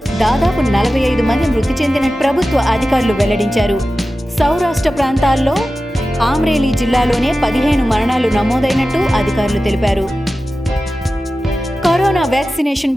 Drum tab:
CC |x---------------|----------------|----------------|----------------|
SH |xx-xxx-xxxxxxxxx|xx-xxx-xxxxxxxxx|xx-xxx-xxxxxxxxx|xxxxxxxxxx-xxxxx|
SD |----o-------o---|----o-------o---|----o-------o---|----o--o----o---|
BD |o-o----oo-------|o-o---o-o-o---o-|--o----oo-----o-|--o---o-o-o-----|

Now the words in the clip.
దాదాపు నలభై ఐదు మంది మృతి చెందిన ప్రభుత్వ అధికారులు వెల్లడించారు. సౌరాష్ట్ర ప్రాంతాల్లో ఆమ్రేలీ జిల్లాలోనే పదిహేను మరణాలు నమోదైనట్టు అధికారులు తెలిపారు. కరోనా వ్యాక్సినేషన్